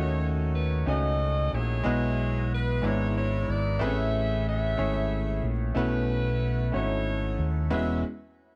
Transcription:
Already playing: fingered electric bass D#2, grand piano D#3 A3 C#4 D#4 F#4 C#5, saxophone section F#4 A4 C#5
0.55 saxophone section B4
0.86 fingered electric bass C#2, grand piano A3 C#4 D#4 F#4 G#5, saxophone section D#5
0.90 saxophone section F#4 A4
1.53 fingered electric bass A#1, saxophone section E4 G#4 C#5
1.84 fingered electric bass B1, grand piano B2 G#3 E4 F#4 B4 D#5
2.54 saxophone section B4
2.82 fingered electric bass G#1, grand piano G#2 G#3 B3 D4 E4 B4, saxophone section E4 C#5
3.18 saxophone section C#5
3.48 fingered electric bass G#1, saxophone section D5
3.79 fingered electric bass A1, grand piano A2 A3 C4 E4 G#4 B4, saxophone section G#4 C#5 E5
3.87 grand piano C#4
4.48 saxophone section G#4 C#5 E5
4.77 fingered electric bass G#1, grand piano A3 C#4 E4 G#4 C#5
5.43 fingered electric bass A#1
5.75 fingered electric bass B1, grand piano B2 A3 C#4 E4 F#4 B4, saxophone section E4 F#4 B4
6.72 fingered electric bass G#1, grand piano A3 C#4 D#4 F#4 C#5, saxophone section E4 A4 C#5
6.80 grand piano E4
7.39 fingered electric bass D#2
7.70 fingered electric bass E1, grand piano E2 G#3 C#4 E4 F#4 B4, saxophone section E5

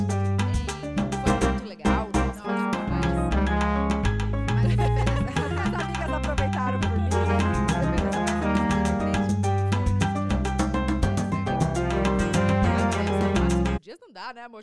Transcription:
Already playing: upright bass G2
0.09 grand piano G3 G4, high conga, maracas
0.25 high conga, maracas
0.38 grand piano B3 B4, high conga, high timbale, maracas
0.53 upright bass D2, high conga, maracas
0.67 grand piano G4 G5, high conga, high timbale, maracas
0.83 grand piano D4 D5, high conga, maracas
0.96 upright bass C2, high conga, high timbale, low timbale, maracas
1.12 grand piano G4 G5, high conga, high timbale, maracas
1.26 upright bass C2, trombone section G3 A#3 C4, grand piano G4 A#4 C5, high conga, high timbale, maracas
1.41 upright bass C2, trombone section G3 A#3 C4, grand piano G4 A#4 C5, high conga, high timbale, maracas
1.85 upright bass C2, trombone section G3 A#3 C4, grand piano G4 A#4 C5, high conga, high timbale, maracas
2.14 upright bass C2, trombone section G3 A#3 C4, grand piano G4 A#4 C5, high conga, high timbale, maracas
2.44 trombone section G3 A#3, grand piano G#3 G#4 G#5, high conga
2.59 high conga
2.73 trombone section F3 G#3, grand piano C4 C5 C6, high conga, high timbale
2.87 upright bass C2, trombone section F3 C#4, high conga
3.02 grand piano G#4 G#5 G#6, high conga, low conga, high timbale
3.16 grand piano D#4 D#5 D#6, high conga
3.31 upright bass C#2, trombone section D#3 G3, high conga, high timbale, low timbale
3.46 trombone section F3 G#3, grand piano G#4 G#5 G#6, high conga, high timbale
3.61 high timbale
3.75 grand piano C#4 C#5 C#6, high conga
3.90 high conga, high timbale
4.03 upright bass G#1, grand piano G#4 G#5 G#6, high conga, high timbale
4.19 high conga, high timbale
4.33 grand piano C#4 C#5 C#6, high conga
4.47 upright bass A#1, grand piano G#4 G#5 G#6, high conga, high timbale
4.63 high conga
4.78 grand piano G#3 G#4 G#5, high conga
4.93 high conga
5.06 grand piano C#4 C#5 C#6, high conga, high timbale
5.20 upright bass F2, high conga
5.35 grand piano G#4 G#5 G#6, high conga, low conga, high timbale
5.50 grand piano F4 F5 F6, high conga, low conga
5.64 upright bass C2, high conga, high timbale
5.78 grand piano G4 G5 G6, high conga, high timbale
5.95 high conga, high timbale
6.08 grand piano C4 C5 C6, high conga
6.24 high conga, high timbale
6.37 upright bass G2, grand piano G4 G5 G6, high conga, high timbale
6.53 high conga, high timbale
6.66 grand piano C4 C5 C6, high conga
6.81 upright bass F2, grand piano G4 G5 G6, high conga, high timbale
6.96 high conga
7.10 trombone section G3 A#3, grand piano G#3 G#4 G#5, high conga, maracas
7.25 trombone section G3 A#3, high conga, maracas
7.39 trombone section F3 G#3, grand piano C4 C5 C6, high conga, high timbale, maracas
7.53 upright bass C2, maracas
7.68 trombone section C3 F3, grand piano G#4 G#5 G#6, high conga, low conga, high timbale, maracas
7.82 trombone section C#3 F3, grand piano D#4 D#5 D#6, high conga, low conga, maracas
7.97 upright bass D#2, trombone section D#3 G3, high conga, high timbale, low timbale, maracas
8.12 trombone section F3 G#3, grand piano G#4 G#5 G#6, high conga, high timbale, maracas
8.27 high conga, high timbale, maracas
8.41 trombone section G3 A#3, grand piano D#4 D#5 D#6, high conga, maracas
8.55 high conga, high timbale, maracas
8.69 upright bass D#2, grand piano G#4 G#5 G#6, high timbale, maracas
8.85 high conga, high timbale, maracas
8.98 upright bass F2, grand piano D#4 D#5 D#6, high conga, maracas
9.13 upright bass G2, grand piano G#4 G#5 G#6, high conga, high timbale, maracas
9.29 high conga, maracas
9.43 grand piano G3 G4 G5, maracas
9.58 high conga, maracas
9.72 grand piano B3 B4 B5, high conga, high timbale, maracas
9.86 upright bass G2, high conga, maracas
10.00 grand piano G4 G5 G6, high conga, low conga, high timbale, maracas
10.15 grand piano D4 D5 D6, high conga, maracas
10.29 upright bass C2, high conga, high timbale, low timbale, maracas
10.45 grand piano G4 G5 G6, high conga, high timbale, maracas
10.59 high conga, high timbale, maracas
10.74 grand piano C4 C5 C6, high conga, high timbale, maracas
10.88 high conga, high timbale, maracas
11.02 upright bass G2, grand piano G4 G5 G6, low conga, low timbale, maracas
11.17 low conga, low timbale, maracas
11.32 grand piano C4 C5 C6, low conga, maracas
11.46 upright bass C2, trombone section C3 E3, grand piano G4 G5 G6, low timbale, maracas
11.60 low conga, low timbale, maracas
11.75 trombone section C3 F3, grand piano F3 F4 F5, maracas
11.90 trombone section D#3 G3, saxophone section G3, high conga, high timbale, maracas
12.04 grand piano C4 C5 C6, high conga, high timbale, low timbale, maracas
12.19 upright bass G2, saxophone section F3, maracas
12.33 grand piano F3 F4 F5, trombone section G3 C4, high conga, low conga, high timbale, maracas
12.48 grand piano C4 C5 C6, high conga, low conga, high timbale, maracas
12.62 upright bass F2, saxophone section F3, trombone section G3 A#3, high conga, low timbale, maracas
12.78 grand piano F3 F4 F5, high conga, maracas
12.92 trombone section F3 G#3, saxophone section G3, high conga, high timbale, maracas
13.06 trombone section D#3 G3, grand piano G#3 G#4 G#5, high timbale, maracas
13.21 saxophone section G3, high conga, low timbale, maracas
13.34 upright bass C2, grand piano F3 F4 F5, trombone section F3 C#4, high timbale, maracas
13.50 high timbale, maracas
13.64 saxophone section F3, grand piano G#3 G#4 G#5, high conga, high timbale, maracas

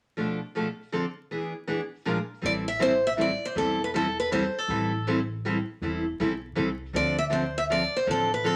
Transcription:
0.17 steel-string acoustic guitar B2 F3 A3 D4 A4
0.55 steel-string acoustic guitar B2 F3 A3 D4 A4
0.92 steel-string acoustic guitar D3 F3 C4 D4 A4
1.31 steel-string acoustic guitar E3 B3 D4 G#4
1.67 steel-string acoustic guitar E3 B3 D4 G#4
2.05 steel-string acoustic guitar A#2 F3 G#3 D4 F4 A#4
2.41 upright bass A1, steel-string acoustic guitar E3 G3 C4 E4 A4
2.46 steel-string acoustic guitar D5
2.68 steel-string acoustic guitar E5
2.79 steel-string acoustic guitar E3 G3 C4 E4 A4 C5
3.07 steel-string acoustic guitar E5
3.17 steel-string acoustic guitar E3 G3 C4 E4 A4
3.21 steel-string acoustic guitar D5
3.45 steel-string acoustic guitar C5
3.55 upright bass E1, steel-string acoustic guitar E3 G3 C4 E4 A4
3.84 steel-string acoustic guitar B4
3.94 steel-string acoustic guitar E3 G3 C4 E4 A4
4.20 steel-string acoustic guitar B4
4.31 steel-string acoustic guitar E3 G3 C4 E4 A4 C5
4.58 steel-string acoustic guitar A4
4.68 upright bass A1, steel-string acoustic guitar E3 G3 C4 E4 A4
5.07 steel-string acoustic guitar E3 G3 C4 E4 A4
5.45 steel-string acoustic guitar E3 G3 C4 E4 A4
5.82 upright bass E1, steel-string acoustic guitar E3 G3 C4 E4 A4
6.20 upright bass B1, steel-string acoustic guitar E3 G3 C4 E4 A4
6.55 upright bass C2, steel-string acoustic guitar E3 G3 C4 E4 A4
6.93 upright bass D2, steel-string acoustic guitar D3 F3 C4 D4 A4 D5
7.19 steel-string acoustic guitar E5
7.30 steel-string acoustic guitar D3 F3 C4 D4 A4 C5
7.58 steel-string acoustic guitar E5
7.70 steel-string acoustic guitar D3 F3 C4 D4 A4 D5
7.96 steel-string acoustic guitar C5
8.06 upright bass A1, steel-string acoustic guitar D3 F3 C4 D4 A4
8.11 steel-string acoustic guitar A4
8.34 steel-string acoustic guitar B4
8.44 steel-string acoustic guitar D3 F3 C4 D4 A4

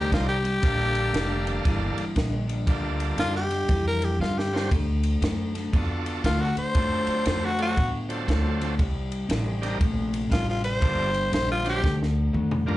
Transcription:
Already playing: upright bass D2, tonewheel organ G3 C4 D4 D#4 A#5, tenor saxophone G4
0.10 upright bass C2, clean electric guitar C3 G3, tenor saxophone F4, kick, snare, ride
0.29 tenor saxophone G4
0.44 clean electric guitar C3 G3, ride
0.62 upright bass A#1, clean electric guitar G2 D3, tonewheel organ G3 A#3 D4 A4 F5, kick, ride
0.95 ride
1.14 upright bass F1, clean electric guitar G2 D3, snare, ride
1.46 clean electric guitar G2 D3, ride
1.64 upright bass G1, clean electric guitar G2 E3, kick, ride
1.97 muted upright bass stroke, ride
2.16 upright bass A#1, clean electric guitar G2 D3, kick, snare, ride
2.48 clean electric guitar G2 D3, ride
2.67 upright bass D2, clean electric guitar G2 D3, tonewheel organ G3 A#3 D4 F4 A4, kick, ride
3.00 ride
3.17 upright bass F#2, clean electric guitar G2 D3, tenor saxophone F4, snare, ride
3.36 tenor saxophone G4
3.50 clean electric guitar G2 D3, ride
3.69 upright bass F2, clean electric guitar G2 E3, kick, ride
3.87 tenor saxophone A#4
4.02 tenor saxophone G4, ride
4.19 upright bass G2, clean electric guitar G2 D3, tenor saxophone F4, snare
4.38 tenor saxophone G4, snare
4.52 clean electric guitar G2 D3, tonewheel organ F#3 C4 D4 F4 C5
4.56 snare
4.71 upright bass D2, clean electric guitar D3 A3, kick, ride
5.03 ride
5.21 upright bass F#2, clean electric guitar D3 A3, snare, ride
5.55 clean electric guitar D3 A3, snare, ride
5.72 upright bass F2, clean electric guitar D3 B3, tonewheel organ D4 F4 F#4 A4, kick, ride
6.06 ride
6.24 upright bass D2, clean electric guitar D3 A3, tenor saxophone F4, kick, snare, ride
6.41 tenor saxophone F#4
6.55 clean electric guitar D3 A3, tenor saxophone C5, muted upright bass stroke, ride
6.74 upright bass F#2, clean electric guitar D3 A3, tonewheel organ F#3 C4 D4 F4 A4, kick, ride
7.07 muted upright bass stroke, ride
7.26 upright bass F2, clean electric guitar D3 A3, tenor saxophone C5, snare, ride
7.45 tenor saxophone F#4
7.57 clean electric guitar D3 A3, tonewheel organ F#3 C4 D4 F4 A4, ride
7.62 tenor saxophone F#4
7.77 upright bass A2, clean electric guitar D3 B3, kick, ride
8.09 tonewheel organ F#3 C4 D4 F4 A4, ride
8.28 upright bass D2, clean electric guitar D3 A3, kick, snare, ride
8.60 clean electric guitar D3 A3, ride
8.79 upright bass C2, clean electric guitar C3 G3, kick, ride
9.12 ride
9.29 upright bass A1, clean electric guitar C3 G3, snare, ride
9.61 clean electric guitar C3 G3, tonewheel organ G3 C4 D4 D#4 A#4, snare, ride
9.80 upright bass A#1, clean electric guitar C3 A3, kick, ride
10.14 ride
10.29 upright bass A1, clean electric guitar C3 G3, tenor saxophone F4, kick, snare, ride
10.49 tenor saxophone F4
10.62 clean electric guitar C3 G3, tenor saxophone C5, ride
10.81 upright bass G1, clean electric guitar G2 D3, tonewheel organ G3 A#3 D4 F4 A4, kick, ride
11.14 ride
11.31 upright bass A#1, clean electric guitar G2 D3, tenor saxophone C5, snare, ride
11.51 tenor saxophone F4
11.64 clean electric guitar G2 D3, tonewheel organ F#3 C4 D4 F4 C5, snare, ride
11.69 tenor saxophone G4
11.83 upright bass D2, clean electric guitar D3 A3, kick, snare
12.03 snare
12.33 upright bass F2, clean electric guitar D3 A3, mid tom
12.51 mid tom
12.66 clean electric guitar D3 A3, tonewheel organ G3 A#3 D4 F4 A#4, floor tom

